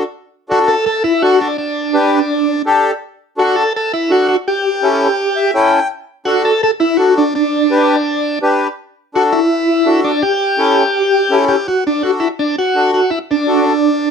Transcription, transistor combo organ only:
0.51 0.59 F#4 medium
0.68 0.85 A4 medium
0.86 1.03 A4 loud
1.04 1.23 E4 medium
1.22 1.39 F#4 loud
1.41 1.57 D4 medium
1.58 2.62 D4 medium
3.39 3.56 F#4 medium
3.56 3.73 A4 medium
3.76 3.92 A4 loud
3.93 4.11 E4 medium
4.12 4.27 F#4 medium
4.29 4.37 F#4 medium
4.48 5.51 G4 medium
6.25 6.43 F#4 medium
6.45 6.61 A4 medium
6.63 6.71 A4 loud
6.80 6.97 E4 medium
6.97 7.14 F#4 medium
7.17 7.34 D4 medium
7.35 8.39 D4 medium
9.15 9.23 F#4 medium
9.32 10.00 E4 medium
10.04 10.23 D4 medium
10.23 11.45 G4 loud
11.48 11.67 G4 medium
11.68 11.84 F#4 medium
11.87 12.03 D4 medium
12.03 12.11 F#4 medium
12.20 12.28 E4 medium
12.39 12.56 D4 medium
12.58 12.91 F#4 loud
12.94 13.10 F#4 medium
13.11 13.19 E4 medium
13.31 14.11 D4 medium

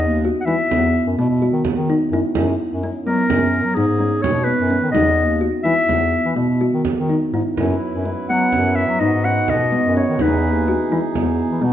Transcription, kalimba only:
0.25 0.41 F#4 medium
0.48 0.64 E4 medium
0.72 1.04 B3 medium
1.19 1.35 B3 medium
1.42 1.75 F#4 medium
1.90 2.06 D#4 medium
2.13 2.29 E4 medium
2.37 2.69 E4 medium
2.83 2.99 C#4 medium
3.07 3.23 B3 medium
3.29 3.62 C#4 medium
3.77 3.93 D#4 medium
3.99 4.32 C#4 medium
4.46 4.63 B3 medium
4.70 4.87 C#4 medium
4.95 5.27 D#4 medium
5.41 5.58 F#4 medium
5.65 5.82 E4 medium
5.89 6.22 B3 medium
6.36 6.53 B3 medium
6.61 6.94 F#4 medium
7.09 7.26 D#4 medium
7.34 7.50 E4 medium
7.58 7.91 E4 medium
8.05 8.22 C#4 medium
8.30 8.46 B3 medium
8.53 8.86 C#4 medium
9.01 9.17 D#4 medium
9.25 9.58 C#4 medium
9.72 9.89 B3 medium
9.97 10.13 C#4 medium
10.21 10.53 D#4 medium
10.68 10.84 F#4 medium
10.92 11.08 E4 medium
11.15 11.48 B3 medium
11.62 11.72 B3 medium

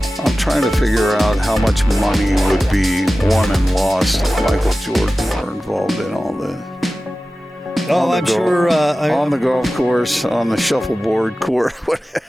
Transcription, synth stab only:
5.78 6.10 F#3 medium
5.78 6.10 C#4 medium
5.78 6.10 F#4 medium
5.78 6.10 C#5 medium
6.12 7.03 F#3 medium
6.12 7.03 C#4 medium
6.12 7.03 F#4 medium
6.12 7.03 C#5 medium
7.06 7.14 F#3 medium
7.06 7.14 C#4 medium
7.06 7.14 F#4 medium
7.06 7.14 C#5 medium
7.66 7.97 F#3 medium
7.66 7.97 C#4 medium
7.66 7.97 F#4 medium
7.66 7.97 C#5 medium
8.00 8.12 F#3 medium
8.00 8.12 C#4 medium
8.00 8.12 F#4 medium
8.00 8.12 C#5 medium
8.23 8.31 F#3 medium
8.23 8.31 C#4 medium
8.23 8.31 F#4 medium
8.23 8.31 C#5 medium
8.60 8.66 F#3 medium
8.60 8.66 C#4 medium
8.60 8.66 F#4 medium
8.60 8.66 C#5 medium
9.53 9.85 F#3 medium
9.53 9.85 C#4 medium
9.53 9.85 F#4 medium
9.53 9.85 C#5 medium
9.87 10.79 F#3 medium
9.87 10.79 C#4 medium
9.87 10.79 F#4 medium
9.87 10.79 C#5 medium
10.81 10.89 F#3 medium
10.81 10.89 C#4 medium
10.81 10.89 F#4 medium
10.81 10.89 C#5 medium
11.41 11.47 F#3 medium
11.41 11.47 C#4 medium
11.41 11.47 F#4 medium
11.41 11.47 C#5 medium

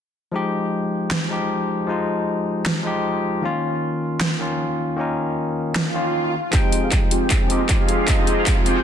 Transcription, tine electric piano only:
0.32 1.27 F3 medium
0.32 1.28 G#3 medium
0.32 1.29 D#4 medium
0.36 1.29 G4 loud
1.29 1.86 F3 medium
1.29 1.86 G#3 medium
1.29 1.87 D#4 medium
1.33 1.88 G4 medium
1.87 2.82 F3 medium
1.87 2.83 G#3 medium
1.87 2.84 D#4 medium
1.87 2.84 F4 medium
2.83 3.40 F3 medium
2.83 3.41 G#3 medium
2.83 3.42 D#4 medium
2.87 3.42 G4 loud
3.41 4.37 D#3 medium
3.41 4.38 A#3 medium
3.41 4.38 C#4 medium
3.41 4.39 F4 loud
4.38 4.95 D#3 medium
4.38 4.96 A#3 medium
4.38 4.97 C#4 medium
4.38 4.97 F4 medium
4.96 5.92 D#3 medium
4.96 5.93 A#3 medium
4.96 5.93 C#4 medium
4.96 5.94 D#4 medium
5.94 6.32 D#3 medium
5.94 6.32 A#3 medium
5.94 6.33 C#4 medium
5.94 6.33 F4 medium
6.51 7.47 F3 medium
6.51 7.47 G#3 medium
6.51 7.48 D#4 medium
6.55 7.49 G5 loud
7.48 8.05 F3 medium
7.48 8.06 G#3 medium
7.48 8.06 D#4 medium
7.48 8.07 G4 medium
8.06 8.84 F3 medium
8.06 8.84 G#3 medium
8.06 8.84 D#4 medium
8.06 8.84 F4 loud

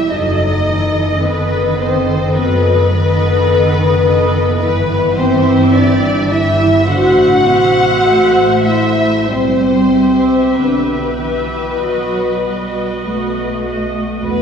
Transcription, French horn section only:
0.10 1.17 D#4 medium
1.17 1.24 C4 soft
1.23 1.80 B3 medium
1.80 2.36 C4 medium
2.36 4.44 B3 medium
4.61 5.15 B3 medium
5.18 5.73 C4 medium
5.74 6.30 D4 medium
6.31 6.88 E4 medium
6.87 8.66 F#4 medium
8.66 9.27 E4 medium
9.29 10.55 C4 medium
10.55 13.64 B3 soft
14.24 14.42 B3 medium

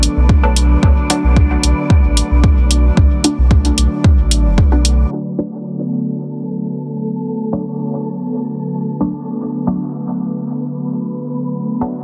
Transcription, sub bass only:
0.17 0.34 B1 medium
0.43 0.76 B1 loud
0.83 0.92 B1 loud
1.24 1.57 B1 medium
1.63 1.73 B1 medium
2.04 2.22 A1 loud
2.31 2.49 B1 medium
2.58 2.91 B1 loud
2.97 3.07 B1 loud
3.38 3.71 B1 medium
3.78 3.87 B1 medium
4.18 4.47 A1 loud
4.45 4.63 F#1 medium
4.72 5.05 B1 medium

